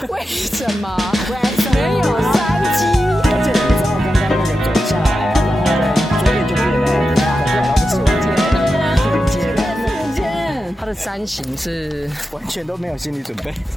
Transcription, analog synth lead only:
1.75 2.18 B4 medium
2.18 2.36 A4 medium
2.35 2.97 G#5 loud
2.95 3.12 F#5 loud
3.11 3.28 E5 medium
3.26 3.55 D#5 medium
3.56 3.98 D#5 medium
6.57 7.13 B4 medium
7.17 7.74 G#5 loud
7.74 7.93 F#5 loud
7.74 7.77 G#5 medium
7.91 8.07 C#5 medium
8.06 8.36 D#5 medium
8.37 8.79 E5 loud
8.96 9.53 C#5 loud
9.57 10.04 A5 loud
10.02 11.08 G#5 loud

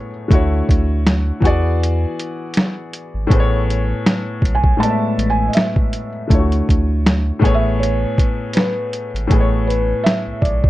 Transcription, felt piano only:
4.55 4.81 G#5 medium
4.80 5.32 A5 loud
5.30 5.50 G#5 loud
5.48 5.55 D#5 medium
5.54 6.09 E5 medium
7.54 7.81 E5 loud
7.80 8.57 C#5 medium
8.55 9.10 B4 medium
9.67 10.06 B4 medium
10.04 10.43 E5 loud
10.41 10.70 D5 medium

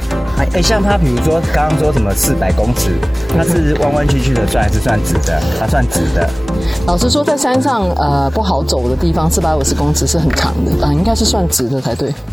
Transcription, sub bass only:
0.00 0.46 A1 medium
0.51 0.61 G1 medium
0.64 1.12 A1 medium
1.17 1.27 D2 medium
1.43 1.54 A1 loud
1.83 1.94 A1 medium
2.10 2.58 A1 loud
2.63 2.73 G1 medium
2.76 3.25 A1 medium
3.29 3.40 D2 medium
3.56 3.66 A1 loud
3.96 4.06 A1 medium
4.22 4.71 A1 loud
4.75 4.86 G1 medium
4.89 5.37 A1 medium
5.42 5.52 D2 medium
5.68 5.79 A1 loud
6.08 6.19 A1 medium
6.35 6.83 A1 loud
6.88 7.03 G1 medium
7.01 7.12 E2 medium
7.81 11.56 D2 medium

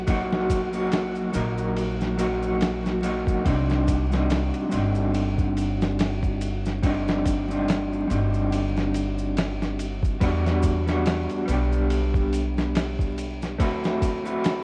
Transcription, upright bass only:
0.00 1.31 A#1 medium
1.35 3.43 A#1 medium
3.46 4.49 C2 medium
4.73 8.07 G1 loud
8.11 10.18 G1 medium
10.22 11.25 E2 loud
11.49 13.60 B1 medium
13.60 14.63 D2 medium

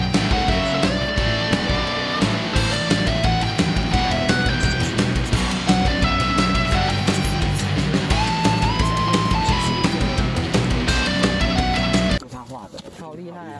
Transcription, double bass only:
0.14 0.22 A1 loud
0.31 0.39 C#2 loud
0.48 0.56 F#1 loud
0.84 0.92 B1 medium
1.01 1.09 B1 soft
1.17 1.25 A1 loud
1.51 1.59 E1 loud
1.69 1.77 B1 medium
2.21 2.29 A1 loud
2.56 2.64 A1 loud
2.90 2.98 A1 medium
3.07 3.15 A1 medium
3.24 3.32 A1 medium
3.41 3.49 A1 medium
3.59 3.67 D#2 medium
3.94 4.02 E1 loud
4.09 4.17 E1 loud
4.28 4.36 E1 loud
4.45 4.53 E1 medium
4.63 4.71 E1 loud
4.79 4.87 E2 medium
4.97 5.05 E1 medium
5.33 5.41 B1 loud
5.68 5.76 B1 medium
5.85 5.93 B1 medium
6.02 6.10 B1 loud
6.19 6.27 B1 medium
6.37 6.45 B1 medium
6.72 6.80 G1 loud
6.89 6.97 G1 medium
7.07 7.15 G1 medium
7.24 7.32 G1 medium
7.42 7.50 G1 loud
7.59 7.67 G2 medium
7.76 7.84 B1 medium
8.10 8.18 A1 loud
8.44 8.52 A1 loud
8.63 8.71 A1 medium
8.79 8.87 A1 loud
8.97 9.05 A1 medium
9.14 9.22 A1 medium
9.49 9.57 E1 loud
9.65 9.73 E1 medium
9.83 9.91 E1 medium
10.00 10.08 E1 medium
10.18 10.26 E1 loud
10.36 10.44 E2 medium
10.53 10.61 A#1 medium
10.88 10.96 B1 loud
11.23 11.31 B1 loud
11.41 11.49 B1 medium
11.58 11.66 B1 medium
11.76 11.84 B1 medium
11.93 12.01 B1 loud

